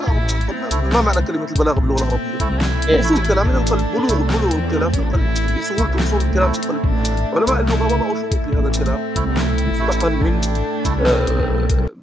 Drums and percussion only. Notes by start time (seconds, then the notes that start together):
0.07 kick
0.29 closed hi-hat, shaker
0.41 closed hi-hat
0.71 closed hi-hat, shaker
0.92 snare, clap
1.13 closed hi-hat
1.55 kick, closed hi-hat
1.77 kick
1.98 closed hi-hat, shaker
2.10 closed hi-hat
2.40 kick, closed hi-hat
2.61 snare, clap
2.82 closed hi-hat
3.16 shaker
3.25 closed hi-hat
3.46 kick
3.67 closed hi-hat, shaker
3.79 closed hi-hat
4.09 closed hi-hat, shaker
4.30 snare, clap
4.51 closed hi-hat
4.93 kick, closed hi-hat
5.14 kick
5.36 closed hi-hat, shaker
5.48 closed hi-hat
5.78 kick, closed hi-hat
5.99 snare, clap
6.20 closed hi-hat
6.54 shaker
6.63 closed hi-hat
6.84 kick
7.05 closed hi-hat, shaker
7.17 closed hi-hat
7.47 closed hi-hat, shaker
7.68 snare, clap
7.89 closed hi-hat
8.31 kick, closed hi-hat
8.53 kick
8.74 closed hi-hat, shaker
8.86 closed hi-hat
9.16 kick, closed hi-hat
9.37 snare, clap
9.58 closed hi-hat
9.92 shaker
10.00 closed hi-hat
10.21 kick
10.43 closed hi-hat, shaker
10.55 closed hi-hat
10.85 kick, closed hi-hat, shaker
11.06 snare, clap
11.27 closed hi-hat
11.40 kick
11.69 kick, closed hi-hat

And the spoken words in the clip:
العربية طب ما, ما معنى كلمة البلاغة باللغة العربية؟ إيه؟ وصول الكلام إلى القلب بلوغ بلوغ الكلام في القلب سهولة وصول الكلام في القلب علماء اللغة وضعوا شروط لهذا الكلام م- مستقن من آه،